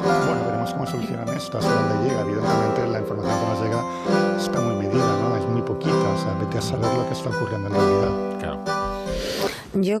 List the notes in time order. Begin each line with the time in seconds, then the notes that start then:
0.00 F2 G3 B3
0.06 D4 F5
0.14 E5
0.21 F5
0.87 E5
1.27 D5
1.60 E2 G3 C4
1.66 G4 B4
2.09 C5
2.42 E2 G3
2.46 C4 A#4 E5
3.23 F2 F3 C4
3.29 A4 D5
3.72 C5
4.05 G2 F3 G3
4.11 G4 B4
4.56 D5
4.92 C3 E3
4.96 G3 G4
5.01 D5
5.84 C3 E3 G3
5.89 G4 C5
6.83 C4 E4 A4
7.31 B4
7.71 G2 G3
7.75 B3
7.79 G4 B4 E5
8.66 G4 B4 D5
9.06 C5
9.39 G2 G3
9.43 B3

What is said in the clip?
bueno, veremos cómo solucionan esto, hasta dónde llega. Evidentemente la información que nos llega está muy medida, ¿no? Es muy poquita, o sea, vete a saber lo que está ocurriendo en realidad. Claro. Yo